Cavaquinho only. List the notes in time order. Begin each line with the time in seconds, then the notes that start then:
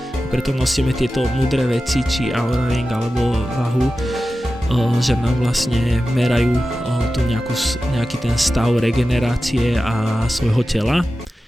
Already playing: C#5 F#5
0.00 A#4
0.14 E4 A4 C5 F5
0.30 A4 C5 F5
0.61 A4 C5 F5
0.79 E4 A4 C5 F5
0.95 A4 C5 F5
1.25 A4 C5 F5
1.41 E4 A4 C5 F5
1.59 A4 C5 F5
1.74 muted cavaquinho stroke
1.90 A4 C5 F5
2.23 A4 C5 F5
2.37 E4 A4 C5 F5
2.53 A4 C5 F5
2.69 D4 A#4 E5 G5
2.86 A#4 E5 G5
3.15 A#4 E5 G5
3.33 D4 A#4 E5 G5
3.48 A#4 E5 G5
3.80 A#4 E5 G5
3.97 E4 A4 C#5 G5
4.13 A4 C#5 G5
4.27 muted cavaquinho stroke
4.43 A4 C#5 G5
4.77 A4 C#5 G5
4.92 E4 A4 C#5 G5
5.07 A4 C#5 G5
5.24 D4 A4 C5 F5
5.41 A4 C5 F5
5.71 A4 C5 F5
5.89 D4 A4 C5 F5
6.06 A4 C5 F5
6.36 A4 C5 F5
6.52 D4 A4 C5 F5
6.69 A4 C5 F5
6.84 muted cavaquinho stroke
6.99 A4 C5 F5
7.33 A4 C5 F5
7.47 D4 A4 C5 F5
7.62 A4 C5 F5
7.80 D4 A4 C5 F5
7.96 A4 C5 F5
8.27 A4 C5 F5
8.45 D4 A4 C5 F5
8.62 A4 C5 F5
8.92 A4 C5 F5
9.10 D4 A4 C5 F5
9.26 A4 C5 F5
9.42 muted cavaquinho stroke
9.56 A4 C5 F5
9.90 A4 C5 F5
10.04 D4 A4 C5 F5
10.20 A4 C5 F5